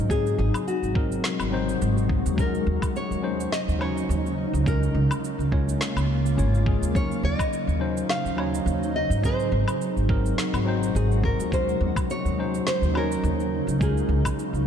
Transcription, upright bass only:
0.00 0.31 G#2 medium
0.38 0.48 G#1 loud
0.83 1.17 G#1 medium
1.40 1.74 G#1 medium
1.82 2.17 G#1 medium
2.26 2.60 D#2 medium
2.67 2.77 D#2 loud
3.11 3.45 D#2 medium
3.68 4.02 D#2 medium
4.09 4.45 D#2 medium
4.53 4.88 C#2 medium
4.94 5.05 C#2 medium
5.39 5.73 C#2 medium
5.96 6.39 C#2 medium
6.38 6.73 G#1 medium
6.82 7.16 D#2 medium
7.23 7.34 D#2 medium
7.67 8.02 D#2 medium
8.25 8.59 D#2 medium
8.66 9.02 D#2 medium
9.10 9.45 G#2 medium
9.52 9.62 G#1 loud
9.97 10.31 G#1 medium
10.53 10.88 G#1 medium
10.95 11.30 G#1 medium
11.39 11.73 D#2 medium
11.81 11.91 D#2 loud
12.25 12.59 D#2 medium
12.82 13.16 D#2 medium
13.23 13.59 D#2 medium
13.67 14.02 C#2 medium
14.09 14.19 C#2 medium
14.53 14.66 C#2 medium

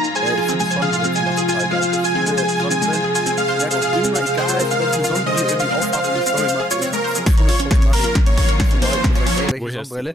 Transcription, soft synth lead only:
0.15 0.95 G#4 loud
1.04 1.62 F4 loud
1.71 2.13 F4 medium
2.15 3.62 G#4 loud
3.71 4.51 G#4 loud
4.60 5.17 A#4 loud
5.26 5.69 C5 loud
5.71 7.17 C5 loud

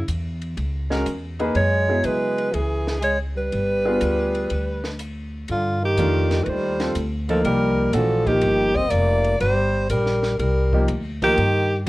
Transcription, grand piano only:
0.90 1.04 G#3 medium
0.90 1.04 C#4 medium
0.90 1.05 F#4 medium
0.90 1.05 A#4 medium
1.39 1.53 A#3 medium
1.39 1.54 D#4 medium
1.39 1.54 G#4 medium
1.39 1.54 B4 medium
1.88 2.50 F#3 medium
1.88 2.50 B3 medium
1.88 2.51 E4 medium
1.88 2.51 G#4 medium
3.85 4.47 B3 medium
3.85 4.47 D4 medium
3.85 4.48 F4 medium
3.85 4.47 G#4 medium
5.98 6.74 D#3 medium
5.98 6.74 A3 medium
5.98 6.74 D4 medium
5.98 6.74 F4 medium
6.80 6.94 G3 medium
6.80 6.94 C4 medium
6.80 6.94 F4 medium
6.80 6.94 A4 medium
7.29 7.42 F3 medium
7.29 7.43 A#3 medium
7.29 7.43 D#4 medium
7.29 7.91 A#4 medium
7.43 7.92 F3 medium
7.43 7.92 A#3 medium
7.43 7.92 D#4 medium
7.43 7.92 G4 medium
7.93 8.24 E3 medium
7.93 8.24 A3 medium
7.93 8.24 D4 medium
7.93 8.24 F#4 medium
8.26 8.69 F3 medium
8.26 8.69 A#3 medium
8.26 8.70 D#4 medium
8.26 8.70 G4 medium
10.73 10.87 F3 medium
10.73 10.87 A#3 medium
10.73 10.87 D#4 medium
10.73 10.87 G4 medium
11.22 11.36 F3 medium
11.22 11.36 A#3 medium
11.22 11.36 D#4 medium
11.22 11.36 A#4 medium

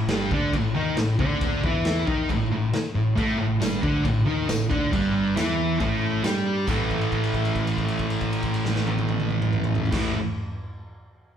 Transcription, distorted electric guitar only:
0.09 0.31 G2 loud
0.09 0.31 G3 loud
0.32 0.53 D3 medium
0.32 0.54 D4 loud
0.54 0.71 A2 medium
0.75 0.96 D#3 medium
0.75 0.97 D#4 medium
0.97 1.15 A2 medium
1.19 1.62 D3 loud
1.19 1.63 D4 loud
1.64 2.06 E3 medium
1.64 2.07 E4 loud
2.07 2.28 D#3 medium
2.07 2.29 D#4 loud
2.30 2.47 A2 medium
2.51 2.69 A2 medium
2.73 muted distorted electric guitar stroke medium
2.95 3.12 A2 medium
3.16 3.37 A2 medium
3.16 3.38 A3 loud
3.39 3.56 A2 medium
3.60 3.82 G2 loud
3.60 3.82 G3 loud
3.83 4.04 D3 medium
3.83 4.04 D4 loud
4.05 4.22 A2 medium
4.27 4.48 D#3 medium
4.27 4.48 D#4 loud
4.48 4.66 A2 medium
4.70 4.91 D3 loud
4.70 4.92 D4 medium
4.92 5.35 G2 medium
4.92 5.36 G3 loud
5.35 5.79 E3 loud
5.35 5.79 E4 loud
5.80 6.23 A2 medium
5.80 6.23 A3 loud
6.23 6.67 G3 medium
6.23 6.67 G4 loud
6.67 9.91 A2 medium
6.67 9.93 E3 medium
6.67 9.95 A3 loud
9.91 10.11 A2 medium
9.91 10.13 E3 loud
9.95 10.14 A3 loud

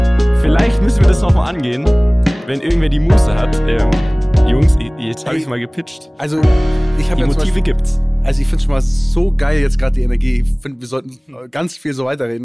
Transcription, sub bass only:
0.00 0.41 A#1 loud
0.45 1.24 G#1 medium
1.30 1.43 A#1 medium
1.85 2.23 A#1 loud
2.69 3.07 F1 medium
3.10 3.74 D#1 loud
3.78 4.58 F#1 medium
4.63 4.76 D#1 medium
6.43 10.53 D#1 loud

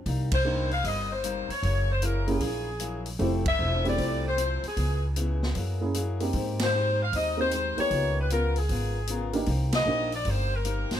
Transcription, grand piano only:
0.45 0.68 A#3 soft
0.45 0.69 D4 soft
0.45 0.69 D#4 soft
0.45 0.69 G4 medium
2.27 2.40 A#3 medium
2.27 2.40 C#4 medium
2.27 2.40 E4 medium
2.27 2.40 G#4 medium
3.19 3.43 A3 medium
3.19 3.43 C4 soft
3.19 3.44 E4 medium
3.19 3.44 G4 medium
3.84 4.34 A3 medium
3.84 4.35 C4 soft
3.84 4.35 E4 medium
3.84 4.35 G4 medium
5.81 5.93 A#3 soft
5.81 5.93 C#4 soft
5.81 5.93 E4 soft
5.81 5.94 G#4 medium
6.20 6.70 A#3 soft
6.20 6.70 C4 soft
6.20 6.71 D#4 soft
6.20 6.71 G4 medium
7.37 7.50 A#3 medium
7.37 7.50 C4 soft
7.37 7.50 D#4 soft
7.37 7.50 G4 medium
7.77 8.27 A#3 soft
7.77 8.27 B3 soft
7.77 8.28 D#4 soft
7.77 8.28 G4 medium
9.33 9.46 A#3 medium
9.33 9.46 D4 medium
9.33 9.46 D#4 medium
9.33 9.47 G4 medium
9.86 10.10 A#3 medium
9.86 10.10 D4 soft
9.86 10.11 D#4 soft
9.86 10.11 G4 medium

